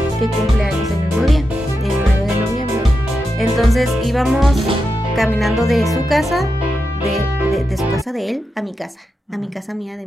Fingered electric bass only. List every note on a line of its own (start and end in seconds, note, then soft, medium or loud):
0.10 0.43 A1 loud
0.49 0.68 C2 medium
0.71 0.86 D2 medium
0.89 1.22 E2 loud
1.28 1.47 C2 medium
1.50 1.64 G1 medium
1.67 2.01 C2 loud
2.07 2.48 A1 medium
2.46 2.80 G1 medium
2.86 3.19 C2 medium
3.25 3.58 A1 loud
3.64 3.97 B1 medium
4.04 4.37 C2 loud
4.43 4.61 D2 medium
4.65 4.79 E1 medium
4.82 5.16 A1 loud
5.21 5.55 C2 medium
5.60 5.94 E2 medium
6.00 6.19 D2 medium
6.23 6.37 G1 medium
6.40 6.79 C2 loud
6.79 7.12 D2 medium
7.18 7.51 C2 medium
7.57 7.76 B1 medium
7.79 7.94 A1 medium
7.97 8.02 D2 loud